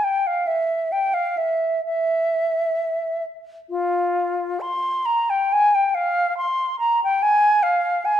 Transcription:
flute
0.03 G5
0.27 F5
0.47 E5
0.92 G5
1.14 F5
1.37 E5
1.85 E5
3.70 F4
4.60 C6
5.05 A#5
5.30 G5
5.53 G#5
5.74 G5
5.94 F5
6.37 C6
6.79 A#5
7.04 G5
7.22 G#5
7.63 F5
8.05 G#5

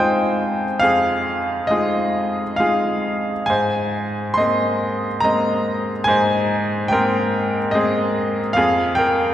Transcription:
grand piano
Already playing: F2 G#3 D#4 F4 G#4 C5 F5 G5 G#5
0.79 F2 G#4 F5
1.67 G#3 D#4 F4 G#4 D#5
2.56 G#3 D#4 F4 G#4 F5
3.46 G#2 C5 G#5
4.34 G#3 D#5 C6
4.38 A#3 C4
5.20 G#3 A#3 C4 A#5
5.24 D#5
6.04 G#2 G#5
6.08 C5
6.88 G#3 A#3 C4 G5
6.93 A#4
7.71 G#3 A#3 C4 G#4 D#5
8.53 F2 F5
8.57 G#4
8.95 A#4 G5

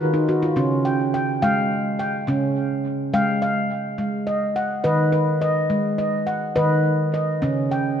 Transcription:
handpan
Already playing: D#3 F#4 B4
0.00 F4
0.14 D#4
0.29 F#4
0.42 F4
0.56 C#3 C#4
0.85 G5
1.14 G5
1.42 G#3 F5 G5
1.99 G5
2.27 C#3 C#4
3.14 G#3 F5 G5
3.42 F5
3.98 G#3
4.27 D#5
4.56 F#5
4.84 D#3 B4 D#5
5.12 B4
5.42 D#5
5.70 G#3
5.98 D#5
6.27 F#5
6.56 D#3 B4 D#5
7.14 D#5
7.42 C#3 C#4
7.71 G5

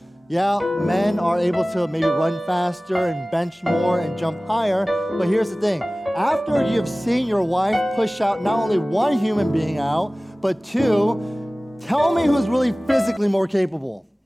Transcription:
upright piano
Already playing: D2 C3 F#3 E5
0.60 F4 B4
0.77 G2 F3
0.84 A3 B3
1.53 E5
2.02 B4 D5
2.95 F5
3.66 G#2 F3 B3 D4 B4 F5
4.87 B4 D5
5.09 G#3 F4
5.81 F5
6.06 C#5
6.31 C#5 D5
6.47 D2
6.52 C3 F#3 C5 E5
6.58 E4
7.73 C5 F#5
8.31 B4
8.43 D3 A3 F#4
8.66 A4
9.02 F#4
9.35 F#2 C#3 A3
9.40 E4
10.79 B2 D#3 A3 D#4
11.98 G4 D5
12.16 E2 E3
12.24 G3 D4
12.89 D#5 E5

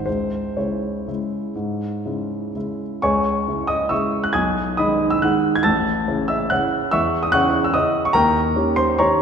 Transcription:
grand piano
0.06 C#2 C5
0.57 C#3 G#3 E4 C#5
1.08 C#3 G#3 E4
1.55 G#2
2.06 C#3 G#3 E4
2.55 C#3 G#3 E4
3.02 C#2 C#5 G#5 C#6
3.48 C#3 G#3 E4
3.67 D#5 D#6
3.89 C#3 G#3 E4 E5 C#6 E6
4.24 F#6
4.33 B1 G#5 D#6 G#6
4.77 D#3 G#3 D#4 D#5 B5 D#6
5.10 E6
5.22 D#3 G#3 D#4 F#5 F#6
5.56 G#6
5.63 A1 A5 E6 A6
6.08 C#3 C#4 E4
6.28 E5 E6
6.50 C#3 C#4 E4 F#5 F#6
6.91 E2 E5 C#6 E6
7.23 D#6
7.32 C#3 C#4 E4 F#5 C#6 F#6
7.64 E6
7.74 C#3 C#4 E4 D#5 D#6
8.05 C#6
8.13 D#2 A#4 G5 A#5
8.56 D#3 C#4 G4
8.76 C5 C6
8.98 D#3 C#4 G4 C#5 A#5 C#6

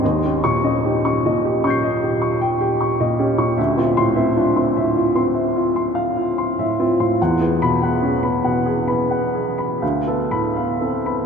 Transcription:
grand piano
0.04 D#2 D#5
0.25 C#4 G4
0.44 A#2 C#6
0.64 C#4 D#5
0.85 D#4 G4
1.04 C#4 C#6
1.26 A#2 D#5
1.45 G4
1.64 C#4 C#6 G6
1.70 C7
1.83 D#5
2.03 G4
2.22 C#6
2.41 G5
2.61 G4
2.81 C#6
3.00 A#2 D#5
3.19 C#4 G4
3.38 A#2 C#6
3.57 D2 E5
3.77 C4 F4
3.97 A2 C6
4.16 C4 E5
4.36 D4 F4
4.56 C4 C6
4.77 A2 E5
4.96 F4
5.15 C4 C6
5.35 E5
5.56 F4
5.76 C6
5.95 F5
6.17 F4
6.38 C6
6.59 A2 E5
6.79 C4 F4
7.00 A2 C6
7.22 E2 F#5
7.41 B3 G#4
7.62 B2 B5
7.82 B3 F#5
8.03 C#4 G#4
8.23 B3 B5
8.44 B2 F#5
8.66 G#4
8.87 B3 B5
9.11 F#5
9.35 G#4
9.58 B5
9.82 D2 F5
10.07 B3 A4
10.31 A2 B5
10.56 B3 F5
10.81 C4 A4
11.06 B3 B5

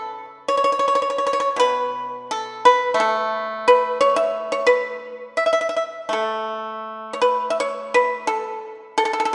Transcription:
pipa
Already playing: C#3 A4
0.48 C#5
0.57 C#5
0.64 C#5
0.72 C#5
0.79 C#5
0.88 C#5
0.95 C#5
1.02 C#5
1.10 C#5
1.18 C#5
1.27 C#5
1.33 C#5
1.40 C#5
1.56 B2 B4
2.31 A4
2.65 B4
2.94 A3
3.00 A4
3.68 B4
4.01 C#5
4.16 E5
4.52 C#5
4.67 B4
5.37 E5
5.46 E5
5.53 E5
5.61 E5
5.69 E5
5.76 E5
6.09 A3 A4
7.13 C#5
7.22 B4
7.50 E5
7.60 C#5
7.94 B4
8.27 A4
8.98 A4
9.05 A4
9.13 A4
9.20 A4
9.25 A4

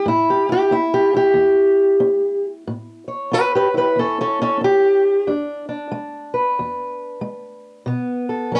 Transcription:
steel-string acoustic guitar
Already playing: E4
0.06 A2 E4
0.30 G4
0.49 E4 G4
0.71 C#4 E4
0.94 G4
1.14 E4 G4
1.34 E2
2.00 C#4
2.68 A2
3.08 C#5
3.32 C#4 G4 B4
3.55 G4 B4
3.74 E4 G4 B4
3.96 E2 C#4 A4
4.21 C#4 A4
4.41 C#4 A4
4.61 C#4 G4
5.27 E2 D4
5.69 D4
5.91 G#3
6.34 B4
6.59 E2
7.21 G#3
7.86 B2 B3
8.29 A4
8.52 F#3 D#4 B4

